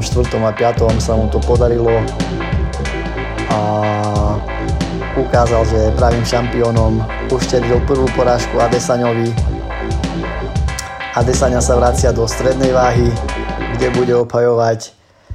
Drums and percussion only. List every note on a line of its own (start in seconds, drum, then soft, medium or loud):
0.12 kick loud
0.12 closed hi-hat medium
0.24 closed hi-hat medium
0.77 kick loud
0.89 snare loud
0.89 closed hi-hat medium
1.42 closed hi-hat medium
1.54 kick loud
1.54 closed hi-hat medium
2.08 closed hi-hat medium
2.20 snare loud
2.20 closed hi-hat medium
2.52 kick loud
2.52 snare soft
2.73 closed hi-hat medium
2.85 closed hi-hat medium
3.06 snare soft
3.39 closed hi-hat medium
3.51 snare loud
3.51 closed hi-hat medium
4.04 closed hi-hat medium
4.16 kick loud
4.16 closed hi-hat medium
4.68 kick medium
4.68 closed hi-hat medium
4.81 snare loud
4.81 closed hi-hat medium
5.34 kick loud
5.34 closed hi-hat medium
5.46 closed hi-hat medium
5.99 kick loud
5.99 closed hi-hat medium
6.11 snare loud
6.11 closed hi-hat medium
6.65 closed hi-hat medium
6.76 kick loud
6.76 closed hi-hat medium
7.30 closed hi-hat medium
7.42 snare loud
7.42 closed hi-hat medium
7.74 kick loud
7.74 snare soft
7.95 closed hi-hat medium
8.07 closed hi-hat medium
8.28 snare soft
8.60 closed hi-hat medium
8.72 snare loud
8.72 closed hi-hat medium
9.26 closed hi-hat soft
9.37 kick loud
9.37 closed hi-hat medium
9.90 kick medium
9.90 closed hi-hat medium
10.04 snare loud
10.04 closed hi-hat medium
10.56 kick loud
10.56 closed hi-hat medium
10.68 closed hi-hat medium
11.21 kick loud
11.21 closed hi-hat soft
11.34 snare loud
11.34 closed hi-hat medium
11.86 closed hi-hat soft
11.98 kick loud
11.98 closed hi-hat medium
12.52 closed hi-hat medium
12.63 snare loud
12.63 closed hi-hat medium
12.96 kick loud
12.96 snare soft
13.16 closed hi-hat medium
13.29 closed hi-hat medium
13.49 snare medium
13.82 closed hi-hat medium
13.94 snare loud
13.94 closed hi-hat medium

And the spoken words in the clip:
štvrtom a piatom sa mu to podarilo a ukázal, že je pravým šampiónom. Uštedril prvú porážku Adesaňovi. Adesania sa vracia do strednej váhy, kde bude obhajovať.